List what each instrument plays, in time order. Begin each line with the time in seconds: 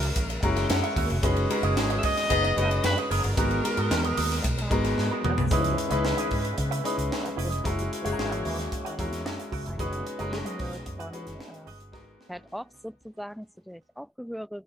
Already playing: fingered electric bass C#2, grand piano G#3 C#4 E4 F#4 A#4, alto saxophone A#4
0.03 muted clean electric guitar stroke, ride
0.16 fingered electric bass A#1, muted clean electric guitar stroke, kick, hi-hat pedal, ride
0.30 muted clean electric guitar stroke, ride
0.42 fingered electric bass F#1, grand piano G#3 C#4 E4 F#4 A#4 A#5, kick, ride
0.56 muted clean electric guitar stroke, snare, ride
0.70 fingered electric bass F#2, grand piano F#5, muted clean electric guitar stroke, snare, ride
0.83 clean electric guitar F#4 A#4 E5, ride
0.96 fingered electric bass D#2, clean electric guitar F#4 A#4 E5, kick, open hi-hat, ride
1.10 fingered electric bass F1, muted clean electric guitar stroke, ride
1.23 fingered electric bass F#1, grand piano G#3 C#4 D#4 F#4 B4, clean electric guitar G#4 B4 D#5, kick, hi-hat pedal, ride
1.36 ride
1.50 grand piano G#3 C#4 D#4 F#4 A#4, horn section G#3 B3 F#4 B4, muted clean electric guitar stroke, ride
1.62 fingered electric bass F#1, horn section G#3 C#4 F#4 C#5, clean electric guitar G#4 B4 D#5, ride
1.77 fingered electric bass G#1, alto saxophone G#4, muted clean electric guitar stroke, snare, ride
1.90 clean electric guitar G#4 B4 D#5, ride
1.98 alto saxophone E5
2.03 clean electric guitar G#4 B4 D#5, alto saxophone D#5, kick, open hi-hat, ride
2.17 muted clean electric guitar stroke, snare, ride
2.30 fingered electric bass F#1, horn section B3 D#4 G#4 D#5, muted clean electric guitar stroke, kick, hi-hat pedal, ride
2.44 muted clean electric guitar stroke, ride
2.56 fingered electric bass F#1, grand piano G#3 C#4 D#4 F#4 B4, ride
2.71 muted clean electric guitar stroke, ride
2.84 fingered electric bass F#2, alto saxophone B4, muted clean electric guitar stroke, snare, ride
2.98 clean electric guitar G#4 B4 D#5, ride
3.10 fingered electric bass F#1, clean electric guitar G#4 B4 D#5, alto saxophone A#4, open hi-hat, ride
3.24 fingered electric bass G1, muted clean electric guitar stroke, ride
3.36 fingered electric bass G#1, grand piano G#3 B3 D#4 F#4 A#4, clean electric guitar B3 F#4 A#4, kick, hi-hat pedal, ride
3.51 ride
3.63 grand piano G#3 B3 D#4 F#4 A#4, muted clean electric guitar stroke, ride
3.77 fingered electric bass G#2, clean electric guitar B3 F#4 A#4, ride
3.91 fingered electric bass E2, muted clean electric guitar stroke, snare, ride
4.04 clean electric guitar B3 F#4 A#4, ride
4.17 fingered electric bass D#2, clean electric guitar B3 F#4 A#4, open hi-hat, ride
4.31 muted clean electric guitar stroke, snare, ride
4.44 fingered electric bass B1, muted clean electric guitar stroke, kick, hi-hat pedal, ride
4.58 muted clean electric guitar stroke, ride
4.70 fingered electric bass G#1, grand piano G#3 B3 D#4 F#4 A#4, kick, ride
4.84 muted clean electric guitar stroke, snare, ride
4.98 fingered electric bass G#2, muted clean electric guitar stroke, snare
5.11 clean electric guitar B3 F#4 A#4
5.24 fingered electric bass E2, clean electric guitar B3 F#4 A#4, mid tom
5.38 fingered electric bass C2, muted clean electric guitar stroke, floor tom
5.51 fingered electric bass C#2, grand piano G#3 C#4 D#4 E4 B4, horn section G#3 B3 E4 B4, clean electric guitar E4 B4 D#5, kick, closed hi-hat
5.64 closed hi-hat
5.78 muted clean electric guitar stroke, closed hi-hat
5.90 fingered electric bass C#2, grand piano G#3 C#4 D#4 E4 B4, clean electric guitar E4 B4 D#5, closed hi-hat
6.05 muted clean electric guitar stroke, snare
6.17 clean electric guitar E4 B4 D#5, closed hi-hat
6.30 fingered electric bass G#2, clean electric guitar E4 B4 D#5, kick, open hi-hat
6.44 muted clean electric guitar stroke, closed hi-hat
6.58 fingered electric bass C#3, muted clean electric guitar stroke, kick, closed hi-hat
6.71 clean electric guitar E4 B4 E5, closed hi-hat
6.84 grand piano G#3 C#4 D#4 E4 B4, clean electric guitar E4 B4 D#5, closed hi-hat
6.98 fingered electric bass C#2, muted clean electric guitar stroke, closed hi-hat
7.11 muted clean electric guitar stroke, snare
7.24 muted clean electric guitar stroke, closed hi-hat
7.37 fingered electric bass F1, clean electric guitar E4 B4 D#5, open hi-hat
7.50 clean electric guitar E4 B4 D#5, closed hi-hat
7.64 fingered electric bass F#1, grand piano G#3 C#4 E4 F#4 A#4, horn section A#3 C#4 F#4 C#5, clean electric guitar F#4 A#4 E5, kick, closed hi-hat
7.79 closed hi-hat
7.91 muted clean electric guitar stroke, closed hi-hat
8.04 fingered electric bass F#1, grand piano G#3 C#4 E4 F#4 G#4, clean electric guitar F#4 A#4 E5, closed hi-hat
8.12 grand piano A#4
8.18 fingered electric bass G#1, muted clean electric guitar stroke, snare
8.31 clean electric guitar F#4 A#4 E5, closed hi-hat
8.45 fingered electric bass D#2, clean electric guitar F#4 A#4 E5, open hi-hat
8.58 muted clean electric guitar stroke, snare, closed hi-hat
8.72 muted clean electric guitar stroke, kick, closed hi-hat
8.85 clean electric guitar F#4 A#4 F#5, closed hi-hat
8.98 fingered electric bass E2, grand piano G#3 C#4 E4 F#4 A#4, clean electric guitar F#4 A#4 E5, kick, closed hi-hat
9.12 muted clean electric guitar stroke, snare, closed hi-hat
9.25 fingered electric bass F#2, muted clean electric guitar stroke, snare
9.39 muted clean electric guitar stroke, closed hi-hat
9.52 fingered electric bass C#2, clean electric guitar F#4 A#4 E5, kick, open hi-hat
9.65 fingered electric bass F1, clean electric guitar F#4 A#4 E5, closed hi-hat
9.78 fingered electric bass F#1, grand piano G#3 C#4 D#4 F#4 B4, horn section B3 D#4 G#4 D#5, clean electric guitar F#4 G#4 D#5, kick, closed hi-hat
9.93 closed hi-hat
10.05 muted clean electric guitar stroke, closed hi-hat
10.19 fingered electric bass F#1, grand piano G#3 C#4 D#4 F#4 A#4, clean electric guitar F#4 G#4 D#5, closed hi-hat
10.32 muted clean electric guitar stroke, snare
10.45 clean electric guitar F#4 G#4 D#5, closed hi-hat
10.59 fingered electric bass B1, clean electric guitar F#4 G#4 D#5, kick, open hi-hat
10.72 muted clean electric guitar stroke, snare, closed hi-hat
10.86 fingered electric bass F#2, muted clean electric guitar stroke, kick, closed hi-hat
10.99 clean electric guitar F#4 G#4 F#5, closed hi-hat
11.13 grand piano G#3 C#4 D#4 F#4 B4, clean electric guitar F#4 G#4 D#5, closed hi-hat
11.26 fingered electric bass F#1, muted clean electric guitar stroke, snare, closed hi-hat
11.40 muted clean electric guitar stroke, snare
11.53 muted clean electric guitar stroke, closed hi-hat
11.66 fingered electric bass G1, clean electric guitar F#4 G#4 D#5, open hi-hat
11.79 clean electric guitar F#4 D#5, closed hi-hat
11.92 fingered electric bass G#1, grand piano G#3 B3 D#4 F#4 A#4, clean electric guitar B3 F#4 A#4, horn section B3 D#4 A#4 D#5, kick, snare
12.20 muted clean electric guitar stroke, snare
12.33 fingered electric bass G#1, grand piano G#3 B3 D#4 F#4 A#4, clean electric guitar B3 F#4 A#4
12.46 fingered electric bass A#1, muted clean electric guitar stroke, snare
12.60 clean electric guitar B3 F#4 A#4
12.73 fingered electric bass C#2, clean electric guitar B3 F#4 A#4, snare
12.86 muted clean electric guitar stroke
13.00 muted clean electric guitar stroke, kick, snare
13.13 clean electric guitar B3 F#4 B4, snare
13.26 fingered electric bass D#2, grand piano G#3 B3 D#4 F#4 G#4, clean electric guitar B3 F#4 A#4, snare
13.41 muted clean electric guitar stroke, snare
13.54 fingered electric bass G#2, muted clean electric guitar stroke, snare
13.67 muted clean electric guitar stroke, snare
13.81 fingered electric bass D#2, clean electric guitar B3 F#4 A#4, snare
13.94 fingered electric bass G1, clean electric guitar B3 F#4 A#4, snare